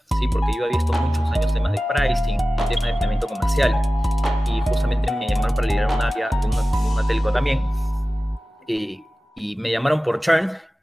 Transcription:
0.11 808-style bass G#1, synth bell B5, closed hi-hat
0.32 808-style bass G#1, closed hi-hat
0.42 synth bell G#5
0.53 closed hi-hat
0.73 808-style bass D#2, synth bell B5, closed hi-hat
0.80 closed hi-hat
0.87 closed hi-hat
0.94 synth bell G#5, clap, closed hi-hat
1.15 closed hi-hat
1.35 808-style bass G#1, synth bell D#5, closed hi-hat
1.42 closed hi-hat
1.49 closed hi-hat
1.66 808-style bass G#2
1.77 synth bell F5, closed hi-hat
1.97 808-style bass D#1, closed hi-hat
2.08 synth bell F5
2.18 closed hi-hat
2.39 808-style bass D#1, synth bell F#5, closed hi-hat
2.60 synth bell F5, clap, closed hi-hat
2.66 closed hi-hat
2.73 closed hi-hat
2.81 closed hi-hat
3.01 808-style bass D#1, synth bell F5, closed hi-hat
3.22 closed hi-hat
3.28 closed hi-hat
3.35 closed hi-hat
3.42 808-style bass G#1, synth bell B5, closed hi-hat
3.49 closed hi-hat
3.56 closed hi-hat
3.63 808-style bass G#1, closed hi-hat
3.73 synth bell G#5
3.84 closed hi-hat
4.04 808-style bass G#1, synth bell B5, closed hi-hat
4.11 closed hi-hat
4.18 closed hi-hat
4.25 synth bell G#5, clap, closed hi-hat
4.46 closed hi-hat
4.66 808-style bass G#1, synth bell D#5, closed hi-hat
4.73 closed hi-hat
4.80 closed hi-hat
5.08 synth bell F#5, closed hi-hat
5.29 808-style bass F#1, closed hi-hat
5.35 synth bell F#5, closed hi-hat
5.42 closed hi-hat
5.49 closed hi-hat
5.56 closed hi-hat
5.63 closed hi-hat
5.70 808-style bass F#1, synth bell G#5, closed hi-hat
5.90 synth bell F#5, clap, closed hi-hat
6.01 closed hi-hat
6.11 closed hi-hat
6.32 808-style bass F#1, synth bell A#5, closed hi-hat
6.42 closed hi-hat
6.52 808-style bass F#1, open hi-hat
6.73 808-style bass G#1, synth bell B5, crash
7.35 cross-stick

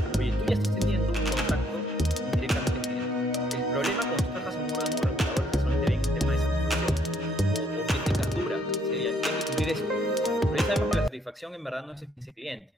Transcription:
Already playing: ambient pad G#3 D#4 A#4 C5, synth texture D#4 D#5
0.06 cross-stick
0.14 fm bass G#1, cross-stick, closed hi-hat
0.23 cross-stick
0.48 fm bass G#2, kick
0.65 closed hi-hat
0.82 fm bass G#1, closed hi-hat
1.15 clap
1.27 clap
1.32 closed hi-hat
1.38 clap
1.49 fm bass B1, ambient pad B3 B4 D#5 F#5, kick, closed hi-hat
2.00 fm bass D#2, closed hi-hat
2.05 closed hi-hat
2.11 closed hi-hat
2.16 closed hi-hat
2.33 kick
2.50 kick, cross-stick, clap
2.67 kick, cross-stick, closed hi-hat
2.84 closed hi-hat
3.34 cross-stick, closed hi-hat
3.51 closed hi-hat
3.85 clap
4.02 closed hi-hat
4.19 ambient pad E3 G#4 C#5, kick, closed hi-hat
4.69 closed hi-hat
4.75 closed hi-hat
4.81 closed hi-hat
4.86 closed hi-hat
4.92 closed hi-hat
4.97 closed hi-hat
5.03 kick
5.20 kick, clap
5.37 kick, cross-stick, closed hi-hat
5.41 cross-stick
5.45 cross-stick
5.49 cross-stick
5.53 fm bass C#2, cross-stick, closed hi-hat
5.87 fm bass G#1, kick
6.04 closed hi-hat
6.21 fm bass C#2, closed hi-hat
6.71 clap, closed hi-hat
6.88 fm bass D#2, ambient pad D#4 G4 A#4, kick, closed hi-hat
6.97 closed hi-hat
7.05 closed hi-hat
7.14 closed hi-hat
7.39 fm bass G2, closed hi-hat
7.56 closed hi-hat
7.89 kick, clap
8.06 kick, cross-stick, closed hi-hat
8.10 kick
8.15 kick, closed hi-hat
8.19 kick
8.23 kick, closed hi-hat
8.27 kick
8.32 kick, closed hi-hat
8.36 kick
8.74 closed hi-hat
9.24 clap
9.41 closed hi-hat
9.47 closed hi-hat
9.52 closed hi-hat
9.58 felt piano D#3, ambient pad G#3 G#4 C5, kick, closed hi-hat
9.64 closed hi-hat
9.69 closed hi-hat
9.75 felt piano G#3
9.90 felt piano G#3, synth keys C5
10.17 closed hi-hat
10.24 felt piano A#3, synth keys A#4, closed hi-hat
10.42 felt piano D#3, kick
10.57 felt piano G#3, synth keys C5, kick, clap
10.76 felt piano G#3, kick, cross-stick, closed hi-hat
10.91 fm bass G#1, synth keys D#5, cross-stick, closed hi-hat

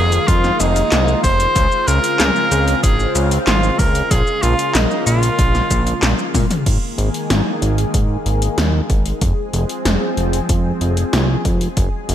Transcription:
Already playing: analog synth bass F1, analog synth pad D#3 G#3 A#3 F4, tenor saxophone G#4
0.12 closed hi-hat, shaker
0.28 analog synth bass F2, tenor saxophone F4, kick, closed hi-hat, shaker
0.44 snare, shaker
0.60 analog synth bass F1, tenor saxophone D#4, closed hi-hat, shaker
0.76 closed hi-hat, shaker
0.92 analog synth bass C2, snare, clap, closed hi-hat, shaker
1.08 shaker
1.24 analog synth bass F1, tenor saxophone C5, kick, open hi-hat, shaker
1.40 closed hi-hat, shaker
1.55 analog synth bass C#2, analog synth pad C#3 C4, kick, closed hi-hat, shaker
1.72 shaker
1.87 analog synth bass C#2, tenor saxophone A#4, closed hi-hat, shaker
2.04 closed hi-hat, shaker
2.20 analog synth bass C#2, snare, clap, closed hi-hat, shaker
2.36 shaker
2.51 analog synth bass C#2, closed hi-hat, shaker
2.68 closed hi-hat, shaker
2.83 analog synth bass G#1, tenor saxophone G#4, kick, closed hi-hat, shaker
2.99 shaker
3.15 analog synth bass C#2, closed hi-hat, shaker
3.31 closed hi-hat, shaker
3.47 analog synth bass G#1, tenor saxophone F4, snare, clap, closed hi-hat, shaker
3.63 shaker
3.79 analog synth bass C#2, tenor saxophone A#4, kick, open hi-hat, shaker
3.95 closed hi-hat, shaker
4.11 analog synth bass A#1, analog synth pad A#3, tenor saxophone G#4, kick, closed hi-hat, shaker
4.27 shaker
4.43 analog synth bass A#1, tenor saxophone F4, closed hi-hat, shaker
4.59 closed hi-hat, shaker
4.75 analog synth bass A#1, tenor saxophone D#4, snare, clap, closed hi-hat, shaker
4.91 shaker
5.07 analog synth bass A#1, tenor saxophone F4, closed hi-hat, shaker
5.23 closed hi-hat, shaker
5.39 analog synth bass A#1, kick, closed hi-hat, shaker
5.55 snare, shaker
5.71 analog synth bass A#1, kick, closed hi-hat, shaker
5.87 closed hi-hat, shaker
6.02 analog synth bass A#1, snare, clap, closed hi-hat, shaker
6.19 shaker
6.34 analog synth bass A#2, kick, open hi-hat, high tom, shaker
6.51 closed hi-hat, mid tom, shaker
6.66 analog synth bass G#1, analog synth pad D#3 G#3 A#3 G#4, kick, closed hi-hat, crash
6.98 analog synth bass G#1, closed hi-hat
7.14 closed hi-hat
7.30 analog synth bass G#1, snare, closed hi-hat
7.62 analog synth bass G#1, closed hi-hat
7.78 closed hi-hat
7.94 analog synth bass G#2, kick, closed hi-hat
8.26 analog synth bass G#1, closed hi-hat
8.42 closed hi-hat
8.58 analog synth bass D#2, snare, closed hi-hat
8.90 analog synth bass G#1, kick, closed hi-hat
9.06 closed hi-hat
9.21 analog synth bass F1, analog synth pad F3 C4, kick, closed hi-hat
9.53 analog synth bass F1, closed hi-hat
9.69 closed hi-hat
9.85 analog synth bass F1, snare, closed hi-hat
10.17 analog synth bass F1, closed hi-hat
10.33 closed hi-hat
10.49 analog synth bass F2, kick, closed hi-hat
10.81 analog synth bass F1, closed hi-hat
10.97 closed hi-hat
11.13 analog synth bass C2, snare, closed hi-hat
11.45 analog synth bass F1, kick, closed hi-hat
11.61 closed hi-hat
11.77 analog synth bass F#1, analog synth pad F#3 G#3 C#4, kick, closed hi-hat
12.09 analog synth bass F#1, closed hi-hat

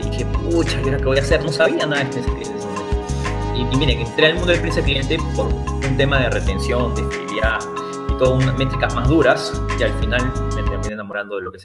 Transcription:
Already playing: hammered dulcimer C#3 C#4 G#4, string quartet C#3 F#3 B3 E4, synth texture G#4 G#5
0.02 fingered electric bass G#1, hammered dulcimer E4, cabasa
0.18 open hi-hat, cabasa
0.34 hammered dulcimer C#4 E4 G#4, kick, low woodblock
0.51 open hi-hat, cabasa
0.55 open hi-hat
0.59 open hi-hat
0.63 open hi-hat
0.67 hammered dulcimer C#4, clap, cabasa
0.83 cabasa, low woodblock
0.99 kick
1.16 open hi-hat, cabasa
1.21 open hi-hat
1.27 open hi-hat
1.31 hammered dulcimer C#3, kick, cabasa, low woodblock
1.48 open hi-hat
1.55 string quartet D#4
1.63 hammered dulcimer D#4, cabasa
1.80 open hi-hat, cabasa, low woodblock
1.96 hammered dulcimer B3 D#4 G#4, clap, cabasa
2.12 open hi-hat, cabasa
2.27 hammered dulcimer G#4, kick, low woodblock
2.44 open hi-hat, cabasa
2.60 hammered dulcimer C#4, cabasa
2.76 hammered dulcimer D#4, open hi-hat, cabasa, low woodblock
2.92 hammered dulcimer B3 D#4 G#4, kick
3.09 fingered electric bass C#2, open hi-hat, cabasa
3.25 fingered electric bass G#1, hammered dulcimer B3, clap, cabasa, low woodblock
3.42 cabasa
3.74 open hi-hat, cabasa, low woodblock
3.88 fingered electric bass C#2, hammered dulcimer C#3, kick, cabasa
4.06 open hi-hat, cabasa
4.21 hammered dulcimer D#4, low woodblock
4.37 fingered electric bass G#1, kick, cabasa
4.42 cabasa
4.46 cabasa
4.50 hammered dulcimer B3, clap, open hi-hat, cabasa
4.54 hammered dulcimer D#4 G#4, cabasa
4.58 cabasa
4.62 cabasa
4.66 cabasa, low woodblock
4.70 cabasa
4.86 hammered dulcimer G#4, kick, open hi-hat
5.02 open hi-hat, cabasa
5.19 fingered electric bass C#2, hammered dulcimer D#4, cabasa, low woodblock
5.35 open hi-hat, cabasa
5.50 hammered dulcimer B3 D#4 G#4, kick
5.67 fingered electric bass C#2, cabasa, low woodblock
5.83 fingered electric bass G#1, hammered dulcimer B3, clap, open hi-hat, cabasa
6.00 cabasa
6.14 kick, low woodblock
6.32 open hi-hat, cabasa
6.35 cabasa
6.38 cabasa
6.40 cabasa
6.42 cabasa
6.45 fingered electric bass C#2, string quartet C#3, hammered dulcimer C#3, kick, cabasa
6.48 glockenspiel C#6, cabasa
6.64 open hi-hat, cabasa
6.79 hammered dulcimer E4, low woodblock
6.96 glockenspiel E6, open hi-hat, cabasa
7.12 hammered dulcimer C#4 E4 G#4, clap, cabasa
7.28 glockenspiel C#6, open hi-hat, cabasa, low woodblock
7.34 low woodblock
7.39 low woodblock
7.44 hammered dulcimer G#4, kick, low woodblock
7.50 low woodblock
7.55 low woodblock
7.61 open hi-hat, cabasa
7.66 string quartet E4
7.76 hammered dulcimer E4, glockenspiel E6, cabasa, low woodblock
7.93 open hi-hat, cabasa
8.08 hammered dulcimer C#4 E4 G#4, glockenspiel C#6, kick
8.25 fingered electric bass C#2, open hi-hat, cabasa, low woodblock
8.41 fingered electric bass G#1, hammered dulcimer C#4, clap, cabasa
8.57 glockenspiel E6, cabasa
8.73 low woodblock
8.89 glockenspiel C#6, open hi-hat, cabasa
9.05 fingered electric bass C#2, hammered dulcimer C#3, kick, cabasa
9.22 open hi-hat, cabasa, low woodblock
9.30 cabasa
9.38 hammered dulcimer E4, glockenspiel E6, cabasa
9.46 open hi-hat, cabasa
9.54 fingered electric bass G#1, kick, cabasa
9.70 hammered dulcimer C#4 E4 G#4, glockenspiel C#6, clap, cabasa, low woodblock
9.78 open hi-hat
9.87 cabasa
10.02 hammered dulcimer G#4, kick
10.19 glockenspiel E6, open hi-hat, cabasa, low woodblock
10.35 fingered electric bass G#1, hammered dulcimer E4, cabasa
10.51 glockenspiel C#6, open hi-hat
10.66 hammered dulcimer C#4 E4 G#4, kick, low woodblock
10.83 open hi-hat, cabasa

